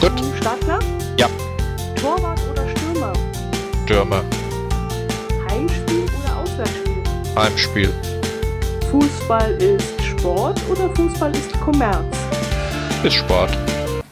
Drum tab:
CC |----------------|----------------|----------------|----------------|
HH |x-x-x-x-x-x-x-x-|x-x-x-x-x-x-x-x-|x-x-x-x-x-x-x-x-|x-x-x-x-x-x-x-o-|
SD |----o-------o---|----o-------o---|----o-------o---|----o-----o-o---|
BD |o-----o-o-------|o-----o-o-o-----|o-----o-o-------|o-----o-o-o---o-|

CC |----------------|----------------|----------------|----------------|
HH |x-x-x-x-x-x-x-x-|x-x-x-x-x-x-x-x-|x-x-x-x-x-x-x-x-|x-x-x-x-x-x-----|
SD |----o-------o---|----o-------o---|----o-------o---|----o-------o-oo|
BD |o-----o-o-------|o-----o-o-o-----|o-----o-o-------|o-----o-o-o-----|

CC |x---------------|
HH |--x-x-x-x-x-x-x-|
SD |----o-----o-o---|
BD |o-------o-o-----|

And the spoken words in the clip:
Gut. du startklar? Ja. Torwart oder Stürmer? Stürmer, Heimspiel oder Auswärtsspiel? Heimspiel, Fußball ist Sport oder Fußball ist Kommerz? ist Sport,